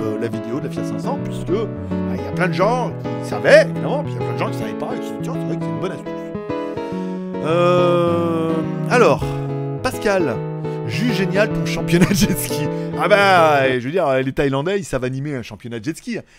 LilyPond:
\new Staff \with { instrumentName = "Nylon-string guitar" } { \time 4/4 \key e \mixolydian \tempo 4 = 105 << { <gis cis' e'>8 <gis cis' e'>8. <gis cis' e'>8 <fis a d'>8. <fis a d'>8. <fis a d'>8 <b d' gis'>16~ | <b d' gis'>8 <b d' gis'>8. <b d' gis'>8 <b d' gis'>8. <b d' gis'>8 r16 <b d' gis'>8 <cis' e' gis'>16~ | <cis' e' gis'>8 <cis' e' gis'>8. <cis' e' gis'>8 <d' e' b'>8. <d' e' b'>8 r16 <d' e' b'>8 <cis' e' bes'>16~ | <cis' e' bes'>8 r16 <cis' e' ais'>8. <cis' e' ais'>16 r16 <fis bis dis'>8. <fis bis dis'>8. <fis bis dis'>16 r16 |
<b e' gis'>8 <b e' gis'>8. <b e' gis'>8 <b fis' a'>8. <b fis' a'>8. <b fis' a'>8 <b d' a'>16~ | <b d' a'>8 <b d' a'>8 r16 <b d' a'>8 <b d' a'>8. <b d' a'>8. <b d' a'>8 <cis' e' gis'>16 | } \\ { a,4 e4 b,4 fis,4 | e4 b,4 e4 b,4 | a4 e4 gis4 gis4 | fis4 cis4 gis,4 dis4 |
cis4 gis,4 dis4 dis4 | e4 b,4 e4 b,4 | } >> }